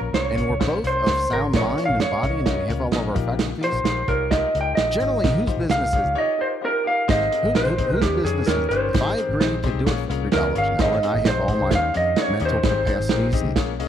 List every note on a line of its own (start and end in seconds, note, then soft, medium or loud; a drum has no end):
0.00 0.11 A#1 medium
0.00 0.34 A#2 medium
0.13 0.41 C2 medium
0.13 0.30 C#4 medium
0.13 0.30 F4 medium
0.13 0.30 A#4 medium
0.13 0.30 C#5 medium
0.13 0.58 C#5 medium
0.13 snare loud
0.13 closed hi-hat medium
0.35 0.52 C#4 medium
0.35 0.52 F4 medium
0.35 0.53 A#4 medium
0.35 0.52 C#5 medium
0.35 kick medium
0.35 closed hi-hat medium
0.49 0.60 C#2 medium
0.60 0.78 A#1 medium
0.60 0.76 C#4 medium
0.60 0.76 F4 medium
0.60 0.76 A#4 medium
0.60 0.76 C5 loud
0.60 kick medium
0.60 snare loud
0.60 closed hi-hat medium
0.84 1.02 C2 medium
0.84 1.00 C#4 medium
0.84 1.00 F4 medium
0.84 1.00 A#4 medium
0.84 1.33 C5 medium
0.84 1.00 C#5 medium
0.84 closed hi-hat medium
1.06 1.25 C#2 loud
1.06 1.23 C#4 medium
1.06 1.23 F4 medium
1.06 1.23 A#4 medium
1.06 1.23 C#5 medium
1.06 snare loud
1.06 closed hi-hat medium
1.30 1.49 G#1 medium
1.30 1.46 C#4 medium
1.30 1.46 F4 medium
1.30 1.47 A#4 medium
1.30 1.39 A#4 medium
1.30 1.47 C#5 medium
1.30 closed hi-hat medium
1.53 1.71 A#1 loud
1.53 2.19 A#2 medium
1.53 1.69 C#4 loud
1.53 1.69 F4 medium
1.53 1.69 A#4 medium
1.53 1.85 C#5 loud
1.53 1.69 D#5 loud
1.53 kick loud
1.53 snare loud
1.53 closed hi-hat loud
1.77 1.93 C#4 medium
1.77 1.92 F4 medium
1.77 1.93 A#4 medium
1.77 1.93 C#5 medium
1.77 closed hi-hat medium
1.85 1.98 A#1 loud
1.85 2.01 F5 loud
1.99 2.15 C#4 medium
1.99 2.16 F4 medium
1.99 2.16 A#4 medium
1.99 2.16 C#5 medium
1.99 2.66 C#5 medium
1.99 snare loud
1.99 closed hi-hat medium
2.13 muted fingered electric bass stroke soft
2.23 2.59 C2 medium
2.23 2.39 C#4 medium
2.23 2.39 F4 medium
2.23 2.39 A#4 medium
2.23 2.39 D#5 medium
2.23 kick medium
2.23 closed hi-hat medium
2.46 2.62 C#4 loud
2.46 2.62 F4 medium
2.46 2.62 A#4 medium
2.46 2.62 D#5 loud
2.46 kick loud
2.46 snare loud
2.46 closed hi-hat medium
2.68 2.87 C#2 medium
2.68 2.85 C#4 medium
2.68 2.84 F4 medium
2.68 2.85 A#4 medium
2.68 2.85 C#5 medium
2.68 closed hi-hat medium
2.91 3.10 A#1 loud
2.91 3.08 C#4 medium
2.91 3.08 F4 medium
2.91 3.08 A#4 medium
2.91 3.08 D#5 medium
2.91 3.35 F5 medium
2.91 snare loud
2.91 closed hi-hat medium
3.14 3.52 A#1 medium
3.14 3.81 A#2 medium
3.14 3.52 D#4 medium
3.14 3.52 F4 medium
3.14 3.52 G4 medium
3.14 3.52 A#4 medium
3.14 kick loud
3.14 closed hi-hat medium
3.39 snare loud
3.39 closed hi-hat loud
3.61 3.77 D#4 medium
3.61 3.77 F4 medium
3.61 3.77 G4 medium
3.61 3.78 A#4 medium
3.61 4.11 C5 loud
3.61 closed hi-hat medium
3.72 3.82 A#1 medium
3.84 4.02 A#1 medium
3.84 4.00 D#4 medium
3.84 4.01 F4 medium
3.84 4.00 G4 medium
3.84 4.01 A#4 medium
3.84 snare loud
3.84 closed hi-hat medium
4.08 4.44 C2 medium
4.08 4.24 D#4 medium
4.08 4.24 F4 medium
4.08 4.24 G4 medium
4.08 4.32 A#4 medium
4.08 4.24 C#5 medium
4.08 kick medium
4.08 closed hi-hat medium
4.31 4.47 D#4 loud
4.31 4.47 F4 medium
4.31 4.48 G4 medium
4.31 4.48 A#4 loud
4.31 4.60 D#5 loud
4.31 kick medium
4.31 snare loud
4.31 closed hi-hat loud
4.54 4.73 C#2 medium
4.54 4.70 D#4 medium
4.54 4.71 F4 medium
4.54 4.71 G4 medium
4.54 4.71 A#4 medium
4.54 closed hi-hat medium
4.61 4.75 G5 loud
4.75 4.96 A#1 medium
4.75 4.94 D#4 medium
4.75 4.94 F4 medium
4.75 4.94 G4 medium
4.75 4.94 A#4 medium
4.75 5.42 D#5 medium
4.75 snare loud
4.75 closed hi-hat medium
5.00 5.19 G#1 medium
5.00 5.67 A#2 medium
5.00 5.17 D#4 medium
5.00 5.17 F4 medium
5.00 5.17 G4 medium
5.00 5.18 C5 medium
5.00 closed hi-hat medium
5.24 5.42 A#1 loud
5.24 5.40 D#4 medium
5.24 5.40 F4 medium
5.24 5.40 G4 medium
5.24 5.40 A#4 loud
5.24 kick loud
5.24 snare loud
5.24 closed hi-hat loud
5.47 5.63 D#4 medium
5.47 5.63 F4 medium
5.47 5.63 G4 medium
5.47 5.64 C5 medium
5.47 kick loud
5.47 closed hi-hat medium
5.57 5.67 A#1 medium
5.69 5.97 C2 medium
5.69 5.86 D#4 medium
5.69 5.86 F4 medium
5.69 5.86 G4 medium
5.69 5.86 A#4 medium
5.69 6.18 F5 loud
5.69 snare loud
5.69 closed hi-hat medium
5.93 6.10 D#4 medium
5.93 6.10 F4 medium
5.93 6.10 G4 medium
5.93 6.10 C#5 medium
5.93 kick medium
5.93 closed hi-hat medium
6.04 6.14 C#2 medium
6.15 6.32 D#4 loud
6.15 6.32 F4 medium
6.15 6.32 G4 medium
6.15 6.32 C#5 loud
6.15 6.42 D#5 loud
6.38 6.55 D#4 medium
6.38 6.55 F4 medium
6.38 6.55 G4 medium
6.38 6.55 A#4 medium
6.38 6.47 C5 medium
6.61 6.78 D#4 medium
6.61 6.78 F4 medium
6.61 6.78 G4 medium
6.61 6.86 A#4 loud
6.61 6.78 C5 medium
6.84 7.01 D#4 medium
6.84 7.01 F4 medium
6.84 7.01 G4 medium
6.84 7.01 A#4 medium
6.84 7.10 F5 loud
7.08 7.27 G#1 loud
7.08 7.74 G#2 medium
7.08 7.24 C4 loud
7.08 7.25 D#4 medium
7.08 7.25 G4 medium
7.08 7.25 G#4 medium
7.08 7.25 C5 loud
7.08 7.53 D#5 loud
7.08 kick loud
7.08 snare loud
7.08 closed hi-hat loud
7.21 snare soft
7.31 7.48 C4 medium
7.31 7.48 D#4 medium
7.31 7.48 G4 medium
7.31 7.48 G#4 medium
7.31 7.48 A#4 medium
7.31 closed hi-hat medium
7.43 7.53 G#1 loud
7.55 7.83 A#1 medium
7.55 7.71 C4 medium
7.55 7.71 D#4 medium
7.55 7.71 G4 medium
7.55 7.71 G#4 medium
7.55 7.71 C5 medium
7.55 8.04 C5 loud
7.55 snare loud
7.55 closed hi-hat loud
7.78 7.94 C4 medium
7.78 7.94 D#4 medium
7.78 7.95 G4 medium
7.78 7.94 G#4 medium
7.78 7.95 D#5 medium
7.78 kick medium
7.78 closed hi-hat medium
7.90 7.99 C2 medium
8.01 8.20 D#2 loud
8.01 8.67 D#3 medium
8.01 8.17 C#4 medium
8.01 8.17 D#4 medium
8.01 8.17 G4 medium
8.01 8.24 G4 medium
8.01 8.18 A#4 medium
8.01 8.17 C#5 medium
8.01 kick loud
8.01 snare loud
8.01 closed hi-hat loud
8.24 8.42 F2 medium
8.24 8.40 C#4 medium
8.24 8.41 D#4 medium
8.24 8.41 G4 medium
8.24 8.49 G#4 medium
8.24 8.41 A#4 medium
8.24 8.41 C#5 medium
8.24 closed hi-hat medium
8.46 8.66 D#2 medium
8.46 8.65 C#4 medium
8.46 8.65 D#4 medium
8.46 8.65 G4 medium
8.46 8.68 A#4 medium
8.46 8.65 A#4 medium
8.46 8.65 C#5 loud
8.46 snare loud
8.46 closed hi-hat medium
8.69 8.89 G1 medium
8.69 8.87 C#4 medium
8.69 8.87 D#4 medium
8.69 8.87 G4 medium
8.69 8.87 A#4 medium
8.69 9.58 C5 medium
8.69 8.87 C#5 loud
8.69 closed hi-hat medium
8.94 9.12 G#1 loud
8.94 9.60 G#2 medium
8.94 9.10 C4 loud
8.94 9.10 D#4 medium
8.94 9.10 G4 loud
8.94 9.10 G#4 medium
8.94 9.10 C5 loud
8.94 kick loud
8.94 snare loud
8.94 closed hi-hat loud
9.07 snare soft
9.18 9.34 C4 medium
9.18 9.34 D#4 medium
9.18 9.34 G4 medium
9.18 9.33 G#4 medium
9.18 9.34 A#4 medium
9.18 closed hi-hat medium
9.28 9.38 G#1 loud
9.40 9.67 A#1 loud
9.40 9.56 C4 medium
9.40 9.56 D#4 medium
9.40 9.56 G4 medium
9.40 9.56 G#4 medium
9.40 9.56 C5 medium
9.40 snare loud
9.40 closed hi-hat medium
9.64 9.79 C4 loud
9.64 9.79 D#4 medium
9.64 9.80 G4 medium
9.64 9.80 G#4 medium
9.64 9.80 C5 loud
9.64 kick loud
9.64 closed hi-hat medium
9.74 9.87 C2 loud
9.86 10.05 A#1 loud
9.86 10.52 A#2 medium
9.86 10.02 C#4 loud
9.86 10.02 F4 medium
9.86 10.02 G#4 medium
9.86 10.02 A#4 medium
9.86 10.02 C#5 loud
9.86 kick loud
9.86 snare loud
9.86 closed hi-hat loud
10.10 10.28 C2 loud
10.10 10.25 C#4 loud
10.10 10.26 F4 medium
10.10 10.26 G#4 medium
10.10 10.25 A#4 medium
10.10 10.26 C#5 loud
10.10 closed hi-hat medium
10.32 10.51 C#2 medium
10.32 10.48 C#4 loud
10.32 10.48 F4 medium
10.32 10.48 G#4 medium
10.32 10.48 A#4 medium
10.32 10.55 A#4 loud
10.32 10.48 D#5 loud
10.32 snare loud
10.32 closed hi-hat medium
10.55 10.74 G1 loud
10.55 10.71 C#4 medium
10.55 10.71 F4 medium
10.55 10.71 G#4 medium
10.55 10.71 A#4 medium
10.55 10.71 C#5 loud
10.55 10.81 F5 loud
10.55 closed hi-hat medium
10.79 10.97 G#1 loud
10.79 11.45 G#2 medium
10.79 10.95 C4 loud
10.79 10.95 D#4 medium
10.79 10.95 G4 loud
10.79 10.95 G#4 medium
10.79 10.95 C5 loud
10.79 11.28 D#5 loud
10.79 kick loud
10.79 snare loud
10.79 closed hi-hat loud
10.92 snare soft
11.03 11.18 C4 medium
11.03 11.18 D#4 medium
11.03 11.18 G4 medium
11.03 11.18 G#4 medium
11.03 11.18 C5 medium
11.03 closed hi-hat medium
11.14 11.23 G#1 medium
11.25 11.53 A#1 medium
11.25 11.41 C4 medium
11.25 11.41 D#4 medium
11.25 11.41 G4 medium
11.25 11.41 G#4 medium
11.25 11.42 C5 medium
11.25 11.70 C5 loud
11.25 snare loud
11.25 closed hi-hat loud
11.48 11.64 C4 medium
11.48 11.64 D#4 medium
11.48 11.64 G4 medium
11.48 11.64 G#4 medium
11.48 11.64 C5 medium
11.48 kick medium
11.48 closed hi-hat medium
11.61 11.69 C2 medium
11.70 11.89 D#2 loud
11.70 12.36 D#3 medium
11.70 11.87 C#4 medium
11.70 11.87 D#4 medium
11.70 11.87 G4 medium
11.70 11.87 A#4 medium
11.70 11.87 C#5 medium
11.70 kick loud
11.70 snare loud
11.70 closed hi-hat loud
11.75 11.97 F5 loud
11.94 12.13 F2 loud
11.94 12.10 C#4 medium
11.94 12.10 D#4 medium
11.94 12.10 G4 medium
11.94 12.10 A#4 medium
11.94 12.10 C#5 medium
11.94 12.17 D#5 loud
11.94 closed hi-hat medium
12.16 12.33 C#4 medium
12.16 12.33 D#4 medium
12.16 12.33 G4 medium
12.16 12.33 A#4 medium
12.16 12.34 C#5 loud
12.16 snare loud
12.16 closed hi-hat medium
12.22 12.41 C#5 medium
12.30 muted fingered electric bass stroke soft
12.40 12.59 D#2 loud
12.40 12.56 C#4 loud
12.40 12.56 D#4 medium
12.40 12.57 G4 medium
12.40 12.56 A#4 medium
12.40 12.56 D#5 loud
12.40 closed hi-hat medium
12.45 13.31 C5 medium
12.63 12.82 G#1 loud
12.63 13.29 G#2 medium
12.63 12.80 C4 loud
12.63 12.80 D#4 medium
12.63 12.80 G4 medium
12.63 12.80 G#4 medium
12.63 12.80 C5 loud
12.63 kick loud
12.63 snare loud
12.63 closed hi-hat loud
12.87 13.03 C4 medium
12.87 13.03 D#4 medium
12.87 13.03 G4 medium
12.87 13.03 G#4 medium
12.87 13.03 C5 medium
12.87 kick loud
12.87 closed hi-hat medium
12.98 13.09 G#1 medium
13.09 13.36 A#1 medium
13.09 13.26 C4 medium
13.09 13.26 D#4 medium
13.09 13.26 G4 medium
13.09 13.26 G#4 medium
13.09 13.26 A#4 loud
13.09 snare loud
13.09 closed hi-hat medium
13.33 13.49 C4 medium
13.33 13.49 D#4 medium
13.33 13.49 G4 medium
13.33 13.49 G#4 medium
13.33 13.49 D#5 loud
13.33 kick medium
13.33 closed hi-hat medium
13.44 13.56 C2 medium
13.56 13.79 A#1 loud
13.56 13.87 A#2 medium
13.56 13.72 C#4 medium
13.56 13.72 F4 medium
13.56 13.72 G#4 medium
13.56 13.72 A#4 medium
13.56 13.72 C#5 loud
13.56 kick loud
13.56 snare loud
13.56 closed hi-hat loud
13.79 13.87 C2 loud
13.79 13.87 C#4 medium
13.79 13.87 F4 medium
13.79 13.87 G#4 medium
13.79 13.87 A#4 medium
13.79 13.87 D#5 loud
13.79 closed hi-hat medium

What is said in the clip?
and we're both of sound mind and body and we have all of our faculties, generally, whose business is that? Who, who, whose business is that? If I agree to do it for three dollars an hour and I have all my mental capacities and